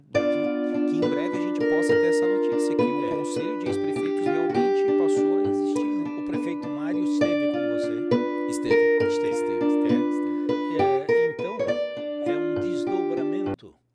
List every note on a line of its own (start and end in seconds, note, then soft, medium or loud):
0.14 0.68 G2 medium
0.14 1.04 B3 soft
0.14 0.74 D4 soft
0.14 0.44 F4 soft
0.14 1.02 D5 loud
0.44 2.21 F4 soft
0.74 1.33 D4 soft
1.02 1.57 B3 medium
1.02 1.60 B4 loud
1.33 2.51 D4 soft
1.60 1.88 A#4 medium
1.89 2.45 G2 medium
1.89 2.78 A#4 loud
2.22 3.69 F4 soft
2.52 3.11 D4 soft
2.79 3.33 B3 medium
2.79 3.35 B4 medium
3.11 4.87 D4 soft
3.36 3.66 B4 medium
3.66 4.22 G2 medium
3.66 3.95 G4 medium
3.96 4.53 G4 medium
4.26 4.49 F4 medium
4.49 4.57 F#4 medium
4.54 5.10 B3 medium
4.54 5.74 G4 medium
4.88 5.16 D4 soft
5.17 6.05 D4 soft
5.45 5.98 G2 medium
5.75 6.34 B4 soft
6.05 6.63 D4 soft
6.33 6.87 B3 medium
6.33 6.93 B4 soft
6.63 7.83 D4 soft
6.94 7.21 B4 soft
7.21 7.76 G2 medium
7.21 8.11 D5 loud
7.53 9.30 F4 soft
7.83 9.59 D4 soft
8.11 8.65 B3 medium
8.11 8.70 B4 loud
8.70 8.99 A#4 medium
9.00 9.54 G2 medium
9.00 9.89 A#4 medium
9.31 10.75 F4 soft
9.61 10.75 D4 medium
9.89 10.43 B3 medium
9.89 10.48 B4 medium
10.49 10.78 B4 medium
10.79 11.32 G2 medium
10.79 10.95 G4 medium
11.09 11.25 A#4 medium
11.39 11.59 B4 medium
11.59 11.67 C#5 medium
11.67 12.20 B3 medium
11.67 12.86 D5 medium
11.97 13.15 D4 soft
12.26 13.54 F4 soft
12.56 13.09 G2 medium
12.87 13.54 G4 soft
13.17 13.54 D4 soft
13.46 13.54 G2 medium